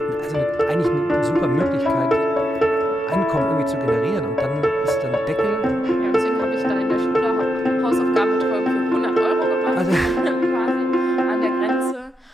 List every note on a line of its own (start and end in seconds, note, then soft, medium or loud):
0.00 1.10 D4 medium
0.00 0.84 F4 medium
0.00 0.59 A4 medium
0.00 0.34 D5 medium
0.34 0.49 D5 medium
0.59 0.84 A4 medium
0.84 1.09 F4 medium
1.10 1.34 D4 medium
1.35 1.50 F4 medium
1.60 1.85 C#4 medium
1.86 2.10 E4 medium
2.11 2.35 A4 medium
2.36 2.51 C#5 medium
2.61 2.76 A4 medium
3.12 3.36 E4 medium
3.37 3.61 C#4 medium
3.88 4.12 A4 medium
4.38 4.52 C#5 medium
4.63 4.87 A4 medium
4.88 5.12 C#5 medium
5.14 5.28 C#5 medium
5.39 5.63 A4 medium
5.64 5.88 C4 medium
5.89 6.13 F4 medium
6.14 6.38 A4 medium
6.39 6.54 C5 medium
6.65 6.89 C4 medium
6.90 7.14 F4 medium
7.15 7.39 A4 medium
7.40 7.55 C5 medium
7.65 7.90 C4 medium
7.91 8.15 F4 medium
8.16 8.40 A4 loud
8.41 8.56 C5 medium
8.66 8.90 C4 medium
8.92 9.16 F4 medium
9.16 9.41 A4 medium
9.42 9.56 C5 medium
9.67 9.91 C4 medium
9.92 10.15 F4 medium
10.17 10.41 C4 medium
10.42 10.66 F4 medium
10.68 10.92 C4 medium
10.93 11.17 F4 medium
11.18 11.42 C4 medium
11.43 11.67 F4 medium
11.69 11.92 C4 medium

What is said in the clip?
also eine, eigentlich eine super Möglichkeit, Einkommen irgendwie zu generieren und dann ist dann Deckel. Und ja, und deswegen habe ich dann in der Schule Hausaufgabenbetreuung für 100 Euro gemacht, also. quasi an der Grenze